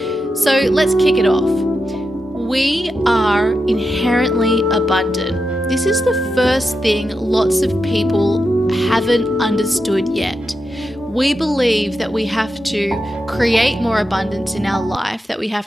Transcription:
0.00 0.59 E2 soft
0.00 0.43 G#3 soft
0.00 0.65 C#4 soft
0.00 0.23 D4 soft
0.00 0.04 F#4 soft
0.00 0.36 F#4 soft
0.00 0.25 A4 medium
0.23 0.55 D4 soft
0.23 0.65 G#4 medium
0.43 0.63 G#3 soft
0.62 2.91 C2 soft
0.62 1.41 F#4 medium
0.80 1.12 E4 soft
1.00 1.31 D4 soft
1.20 1.50 C4 soft
1.37 1.68 D4 soft
1.37 1.77 E4 medium
1.57 1.88 G3 soft
1.75 2.07 D4 soft
1.75 2.15 D4 medium
1.94 2.27 E4 soft
2.15 2.47 D4 soft
2.35 2.67 E4 soft
2.54 2.87 D4 soft
2.75 2.95 G3 soft
2.95 5.25 D2 soft
2.95 3.75 F#4 medium
3.15 3.46 E4 soft
3.34 3.65 D4 soft
3.53 3.84 A3 soft
3.72 4.04 D4 soft
3.72 5.31 A4 medium
3.93 4.24 F#3 soft
4.12 4.43 D4 soft
4.31 4.63 E4 soft
4.50 4.82 D4 soft
4.70 5.02 E4 soft
4.89 5.21 D4 soft
5.08 5.28 F#3 soft
5.28 6.41 F2 soft
5.28 6.46 C5 medium
5.48 5.78 F4 soft
5.65 5.97 C4 soft
5.85 6.17 A3 soft
6.04 6.36 C4 soft
6.25 6.45 G3 soft
6.44 7.60 D2 soft
6.44 6.99 D4 medium
6.64 6.96 F#4 soft
6.84 7.16 C#4 soft
7.04 7.36 A3 soft
7.24 7.56 C#4 soft
7.24 7.67 F#4 medium
7.44 7.64 F#3 soft
7.64 8.83 G1 soft
7.64 8.46 E4 medium
7.84 8.16 D4 soft
8.04 8.37 B3 soft
8.25 8.58 A3 soft
8.45 8.78 B3 soft
8.45 8.89 F#4 medium
8.66 8.87 F#3 soft
8.87 10.17 A1 soft
8.87 9.77 A4 medium
9.09 9.44 D4 soft
9.30 9.66 B3 soft
9.52 9.89 A3 soft
9.75 10.11 B3 soft
9.75 10.23 E4 soft
9.97 10.20 G3 soft
10.20 12.87 D2 soft
10.20 12.48 D4 soft
10.43 10.80 D4 soft
10.66 11.02 C#4 soft
10.89 11.25 A3 soft
11.12 11.48 C#4 soft
11.35 11.70 F#3 soft
11.56 11.92 C#4 soft
11.77 12.14 D4 soft
12.01 12.38 C#4 soft
12.24 12.61 D4 soft
12.48 12.83 C#4 soft
12.70 12.91 F#3 soft
12.91 14.96 D2 soft
12.91 13.25 A5 soft
13.12 13.45 C#5 soft
13.33 13.98 A2 soft
13.33 13.66 F#4 soft
13.53 13.86 A5 soft
13.73 14.37 F#3 soft
13.73 14.06 C#5 soft
13.94 14.26 F#4 soft
14.14 14.78 A3 soft
14.14 14.46 C#5 soft
14.34 14.66 F#4 soft
14.54 14.87 A2 soft
14.54 14.96 C#4 soft
14.74 14.96 A5 soft

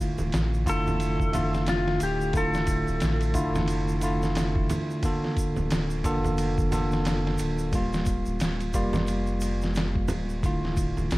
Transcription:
0.00 0.62 D3 medium
0.00 0.63 A3 medium
0.00 0.63 E4 medium
0.00 0.64 F4 medium
0.18 0.31 D1 medium
0.18 low conga medium
0.18 shaker soft
0.32 0.68 A1 medium
0.32 snare loud
0.32 ride medium
0.32 shaker medium
0.54 shaker soft
0.66 1.98 F1 medium
0.66 1.30 D3 medium
0.66 1.30 A3 medium
0.66 1.31 E4 medium
0.66 1.31 F4 medium
0.66 1.72 A4 loud
0.66 kick medium
0.66 ride medium
0.66 shaker medium
0.87 low conga medium
0.87 shaker soft
1.00 ride medium
1.00 shaker medium
1.20 kick medium
1.20 shaker soft
1.32 2.31 D3 medium
1.32 2.31 A3 medium
1.32 2.32 F4 medium
1.32 2.31 E5 medium
1.32 ride medium
1.32 low conga medium
1.32 shaker medium
1.54 snare soft
1.54 shaker soft
1.67 2.03 F4 medium
1.67 snare loud
1.67 ride medium
1.67 shaker soft
1.88 snare soft
2.00 2.84 D1 medium
2.00 2.33 G4 medium
2.00 ride medium
2.00 shaker medium
2.21 shaker soft
2.33 3.31 D3 medium
2.33 3.32 A3 medium
2.33 3.33 E4 medium
2.33 3.33 F4 medium
2.33 kick loud
2.33 ride medium
2.33 shaker medium
2.37 4.68 A4 medium
2.54 snare soft
2.54 shaker soft
2.67 kick medium
2.67 ride medium
2.67 shaker medium
2.88 3.00 D1 loud
2.88 shaker soft
3.00 3.36 A1 medium
3.00 snare loud
3.00 ride medium
3.00 shaker medium
3.21 ride soft
3.21 shaker soft
3.34 4.67 F1 medium
3.34 3.99 D3 medium
3.34 3.99 A3 medium
3.34 3.99 E4 medium
3.34 3.99 F4 medium
3.34 kick medium
3.34 ride medium
3.34 shaker medium
3.55 snare soft
3.55 low conga medium
3.55 shaker soft
3.68 ride medium
3.68 shaker medium
3.88 shaker soft
4.01 5.00 D3 medium
4.01 5.00 A3 medium
4.01 5.01 E4 medium
4.01 5.01 F4 medium
4.01 ride medium
4.01 shaker medium
4.22 snare soft
4.22 shaker soft
4.35 snare loud
4.35 ride medium
4.35 shaker medium
4.56 kick medium
4.70 ride medium
4.70 low conga medium
4.70 shaker medium
4.91 shaker soft
5.03 6.01 D3 medium
5.03 6.02 A#3 medium
5.03 6.02 F4 medium
5.03 6.03 A4 medium
5.03 kick loud
5.03 ride medium
5.03 shaker medium
5.24 snare soft
5.37 kick medium
5.37 ride medium
5.37 shaker medium
5.56 5.70 D1 loud
5.56 low conga medium
5.56 shaker soft
5.70 6.06 D1 medium
5.70 snare loud
5.70 ride medium
5.70 shaker medium
5.90 shaker soft
6.04 7.37 F1 medium
6.04 6.69 D3 medium
6.04 6.69 A#3 medium
6.04 6.69 F4 medium
6.04 6.69 A4 medium
6.04 kick medium
6.04 ride medium
6.04 shaker medium
6.24 low conga medium
6.24 shaker soft
6.38 ride medium
6.38 shaker medium
6.58 kick medium
6.58 shaker soft
6.71 7.70 D3 medium
6.71 7.70 A#3 medium
6.71 7.71 F4 medium
6.71 7.71 A4 medium
6.71 ride medium
6.71 low conga medium
6.71 shaker loud
6.91 snare soft
6.91 shaker soft
7.05 snare loud
7.05 ride medium
7.05 shaker soft
7.27 snare soft
7.38 8.23 D1 medium
7.38 ride medium
7.38 shaker medium
7.58 shaker soft
7.72 8.71 G3 medium
7.72 8.71 A#3 medium
7.72 8.72 F4 medium
7.72 kick loud
7.72 ride medium
7.72 shaker medium
7.93 snare medium
7.93 shaker soft
8.06 kick medium
8.06 ride medium
8.06 shaker medium
8.26 8.39 D1 medium
8.26 shaker soft
8.40 8.76 D1 medium
8.40 snare loud
8.40 ride medium
8.40 shaker medium
8.61 ride soft
8.61 shaker soft
8.74 10.07 F1 medium
8.74 9.39 G3 medium
8.74 9.39 A#3 medium
8.74 9.39 F4 medium
8.74 kick medium
8.74 ride medium
8.74 shaker medium
8.93 snare soft
8.93 low conga medium
8.93 shaker soft
9.07 ride medium
9.07 shaker medium
9.27 shaker soft
9.41 ride medium
9.41 shaker medium
9.61 snare soft
9.61 shaker soft
9.75 snare loud
9.75 ride medium
9.75 shaker soft
9.95 kick medium
10.08 10.93 D1 medium
10.08 ride medium
10.08 low conga medium
10.08 shaker loud
10.29 shaker soft
10.43 11.17 D3 medium
10.43 11.17 A3 medium
10.43 11.17 E4 medium
10.43 11.17 F4 medium
10.43 kick loud
10.43 ride medium
10.43 shaker soft
10.65 snare soft
10.77 kick medium
10.77 ride medium
10.77 shaker medium
10.97 11.09 D1 medium
10.97 low conga soft
10.97 shaker soft
11.11 11.17 A1 medium
11.11 snare loud
11.11 ride medium
11.11 shaker medium

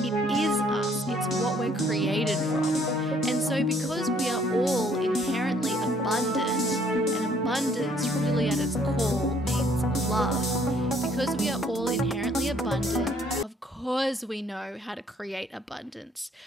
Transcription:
0.00 3.91 C#3 medium
0.00 3.91 G#3 medium
0.00 7.75 B4 medium
0.00 3.91 C#5 medium
0.11 0.98 G#3 loud
0.11 0.98 G#4 loud
0.23 0.27 C#4 medium
0.35 0.41 B3 medium
0.35 open hi-hat medium
0.59 0.62 C#4 medium
0.71 0.77 B3 medium
0.83 open hi-hat loud
0.95 0.99 C#4 medium
1.07 1.70 F#3 loud
1.07 1.13 B3 medium
1.07 1.70 F#4 medium
1.31 1.34 C#4 medium
1.31 open hi-hat loud
1.43 1.49 B3 medium
1.67 1.71 C#4 medium
1.79 3.86 D#3 loud
1.79 1.85 B3 medium
1.79 3.86 D#4 loud
1.79 open hi-hat medium
2.03 2.06 C#4 medium
2.15 2.21 B3 medium
2.27 open hi-hat medium
2.39 2.43 C#4 medium
2.51 2.57 B3 medium
2.63 open hi-hat medium
2.75 2.79 C#4 medium
2.75 open hi-hat loud
2.87 2.93 B3 medium
3.11 3.15 C#4 medium
3.23 3.29 B3 medium
3.23 open hi-hat loud
3.47 3.51 C#4 medium
3.59 3.65 B3 medium
3.71 open hi-hat medium
3.83 3.87 C#4 medium
3.95 7.75 B2 medium
3.95 4.82 F#3 medium
3.95 7.75 F#3 medium
3.95 7.75 D#4 medium
3.95 4.82 F#4 loud
4.07 4.13 B3 medium
4.19 4.22 C#4 medium
4.19 open hi-hat medium
4.43 4.49 B3 medium
4.55 4.59 C#4 medium
4.67 open hi-hat loud
4.79 4.85 B3 medium
4.91 5.54 F#3 medium
4.91 4.95 C#4 medium
4.91 5.54 F#4 medium
5.15 5.21 B3 medium
5.15 open hi-hat medium
5.28 5.31 C#4 medium
5.52 5.57 B3 medium
5.63 7.70 A3 loud
5.63 5.67 C#4 medium
5.63 7.70 A4 loud
5.63 open hi-hat medium
5.87 5.93 B3 medium
5.99 6.03 C#4 medium
6.11 open hi-hat medium
6.23 6.29 B3 medium
6.35 6.39 C#4 medium
6.47 open hi-hat medium
6.59 6.65 B3 medium
6.59 open hi-hat loud
6.71 6.75 C#4 medium
6.95 7.01 B3 medium
7.07 7.11 C#4 medium
7.07 open hi-hat medium
7.31 7.37 B3 medium
7.43 7.47 C#4 medium
7.55 open hi-hat medium
7.68 7.73 B3 medium
7.79 11.59 D2 medium
7.79 8.66 D3 loud
7.79 11.59 F#3 medium
7.79 7.83 C#4 medium
7.79 8.66 D4 loud
7.79 11.59 F#4 medium
7.79 11.59 A4 medium
8.03 8.09 B3 medium
8.03 open hi-hat medium
8.16 8.19 C#4 medium
8.40 8.45 B3 medium
8.51 8.55 C#4 medium
8.51 open hi-hat loud
8.75 9.38 C#3 medium
8.75 8.81 B3 medium
8.75 9.38 C#4 medium
8.87 8.91 C#4 medium
8.99 open hi-hat medium
9.11 9.17 B3 medium
9.23 9.27 C#4 medium
9.47 11.54 B2 loud
9.47 11.54 B3 loud
9.47 9.53 B3 medium
9.47 open hi-hat medium
9.59 9.63 C#4 medium
9.83 9.89 B3 medium
9.95 9.99 C#4 medium
9.95 open hi-hat medium
10.19 10.25 B3 medium
10.31 10.35 C#4 medium
10.31 open hi-hat medium
10.43 open hi-hat medium
10.55 10.61 B3 medium
10.67 10.70 C#4 medium
10.91 10.95 C#4 medium
10.91 open hi-hat medium
11.03 11.09 E4 medium
11.27 11.33 E4 loud
11.39 11.48 G#3 medium
11.39 open hi-hat medium
11.63 13.43 C#2 medium
11.63 13.43 C#3 medium
11.63 13.43 E3 medium
11.63 11.66 C#4 medium
11.63 12.50 E4 loud
11.63 13.43 B4 medium
11.63 kick loud
11.63 closed hi-hat medium
11.63 riser medium
11.75 closed hi-hat soft
11.87 11.93 B3 medium
11.87 open hi-hat medium
11.99 12.03 C#4 medium
11.99 closed hi-hat soft
11.99 mid tom medium
12.11 kick loud
12.11 closed hi-hat medium
12.23 12.29 B3 medium
12.23 closed hi-hat soft
12.35 12.38 C#4 medium
12.35 open hi-hat loud
12.47 closed hi-hat soft
12.59 12.65 B3 medium
12.59 13.22 E4 loud
12.59 kick loud
12.59 closed hi-hat medium
12.71 12.75 C#4 medium
12.71 closed hi-hat soft
12.71 mid tom medium
12.83 open hi-hat loud
12.95 13.01 B3 medium
12.95 closed hi-hat soft
13.07 13.10 C#4 medium
13.07 kick loud
13.07 closed hi-hat medium
13.19 closed hi-hat soft
13.31 13.37 B3 medium
13.31 13.43 G#4 loud
13.31 open hi-hat medium

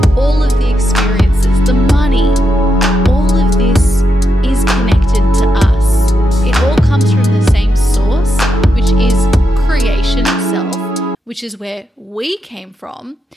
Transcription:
0.03 1.16 F#1 loud
0.03 11.15 F#3 medium
0.03 5.57 C#4 medium
0.03 3.72 E4 medium
0.03 1.87 A4 medium
0.03 kick loud
0.03 closed hi-hat medium
0.50 closed hi-hat medium
0.96 clap loud
0.96 closed hi-hat medium
1.19 1.86 F#1 loud
1.19 kick loud
1.43 closed hi-hat medium
1.66 closed hi-hat medium
1.89 3.02 E1 loud
1.89 3.73 G#4 medium
1.89 kick loud
1.89 closed hi-hat medium
2.36 closed hi-hat medium
2.82 clap loud
2.82 closed hi-hat medium
3.06 3.73 E1 loud
3.06 kick loud
3.29 closed hi-hat medium
3.52 closed hi-hat medium
3.75 4.88 F#1 loud
3.75 5.60 E4 medium
3.75 5.60 A4 medium
3.75 kick loud
3.75 closed hi-hat medium
4.22 closed hi-hat medium
4.68 clap loud
4.68 closed hi-hat medium
4.92 5.59 F#1 loud
4.92 kick loud
5.15 closed hi-hat medium
5.38 closed hi-hat medium
5.61 6.56 G#1 loud
5.61 7.46 B3 medium
5.61 7.46 D#4 medium
5.61 7.46 G#4 medium
5.61 kick loud
5.61 closed hi-hat medium
6.08 closed hi-hat medium
6.31 open hi-hat soft
6.54 6.68 D#2 loud
6.54 clap loud
6.54 closed hi-hat medium
6.66 6.77 G#1 medium
6.78 7.45 G#2 loud
6.78 kick loud
7.01 closed hi-hat medium
7.24 closed hi-hat medium
7.47 8.60 F#1 loud
7.47 11.15 C#4 medium
7.47 11.15 E4 medium
7.47 9.32 A4 medium
7.47 kick loud
7.47 closed hi-hat medium
7.94 closed hi-hat medium
8.40 clap loud
8.40 closed hi-hat medium
8.63 9.31 F#1 loud
8.63 kick loud
8.87 closed hi-hat medium
9.10 closed hi-hat medium
9.33 10.23 E1 loud
9.33 11.15 G#4 medium
9.33 kick loud
9.33 closed hi-hat medium
9.80 closed hi-hat medium
10.26 clap loud
10.26 closed hi-hat medium
10.73 closed hi-hat medium
10.96 closed hi-hat medium

